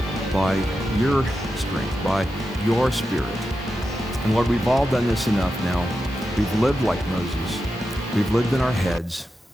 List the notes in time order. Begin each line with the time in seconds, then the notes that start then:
Already playing: G2 D3 G3 D5
0.00 G1 G2 D3 G3 A#3 D4
0.16 G1 G2 D3 G3 A#3 D4 C5, snare
0.31 F1 G2 D3 G3 A#3 D4 A#4, kick, ride
0.48 G1 G2 D3 G3 A#3 D4, snare
0.63 G1 G2 D3 G3 A#3 D4 A#4, kick, ride
0.79 A#1 G2 D3 G3 A#3 D4, snare
0.87 kick
0.95 G1 G2 D3 G3 A#3 D4, kick, snare
1.11 G1 G2 D3 G3 A#3 D4, floor tom
1.28 G1 G2 D3 G3 A#3 D4, kick, crash
1.43 G1 G2 D3 G3 A#3 D4, snare
1.59 G1 G2 D3 G3 A#3 D4, kick, ride
1.76 G1 G2 D3 G3 A#3 D4, snare
1.91 G1 G2 D3 G3 A#3 D4, kick, ride
2.07 G2 D3 G3 A#3 D4, snare
2.23 G1 G2 D3 G3 A#3 D4, kick, ride
2.39 G2 D3 G3 A#3 D4, snare
2.55 A#1 A#2 F3 A#3 D4, kick, ride
2.71 A#1 A#2 F3 A#3 D4, snare
2.86 A#1 A#2 F3 A#3 D4, kick, ride
3.03 A#2 F3 A#3 D4, snare
3.18 A#1 A#2 F3 A#3 D4, kick, ride
3.34 A#1 A#2 F3 A#3 D4, snare
3.50 G1 A#2 F3 A#3 D4, kick, ride
3.67 F1 F2 C3 F3 A3 C4, snare
3.82 F1 F2 C3 F3 A3 C4, kick, crash
3.98 F1 F2 C3 F3 A3 C4, snare
4.14 F1 F2 C3 F3 A3 C4, kick, ride
4.30 F1 F2 C3 F3 A3 C4, snare
4.46 F1 F2 C3 F3 A3 C4, kick, ride
4.62 F2 C3 F3 A3 C4, snare
4.77 F1 F2 C3 F3 A3 C4, kick, ride
4.93 F2 C3 F3 A3 C4, snare
5.09 C2 C3 G3 C4 D#4, kick, ride
5.25 C2 C3 G3 C4 D#4, snare
5.41 C2 C3 G3 C4 D#4, kick, ride
5.58 C3 G3 C4 D#4, snare
5.73 C2 C3 G3 C4 D#4, kick, ride
5.90 C2 C3 G3 C4 D#4, snare
6.05 C2 C3 G3 C4 D#4, kick, ride
6.21 F1 C3 G3 C4 D#4, snare
6.37 G1 G2 D3 G3 A#3 D4, kick, crash
6.53 G1 G2 D3 G3 A#3 D4, snare
6.69 G1 G2 D3 G3 A#3 D4, kick, ride
6.85 G1 G2 D3 G3 A#3 D4, snare
7.01 G1 G2 D3 G3 A#3 D4, kick, ride
7.17 G2 D3 G3 A#3 D4, snare
7.32 G1 G2 D3 G3 A#3 D4, kick, ride
7.48 G2 D3 G3 A#3 D4, snare
7.64 A#1 A#2 F3 A#3 D4, kick, ride
7.80 A#1 A#2 F3 A#3 D4, snare
7.96 A#1 A#2 F3 A#3 D4, kick, ride
8.12 A#2 F3 A#3 D4, snare
8.27 A#1 A#2 F3 A#3 D4, kick, ride
8.43 A#1 A#2 F3 A#3 D4, snare
8.59 A#1 A#2 F3 A#3 D4, kick, ride
8.74 F1 F2 C3 F3 A3 C4, snare
8.91 F1 F2 C3 F3 A3 C4, kick, crash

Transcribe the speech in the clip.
by your strength, by your spirit. And Lord, we've all done this enough now. We've lived like Moses, we've lived in our heads,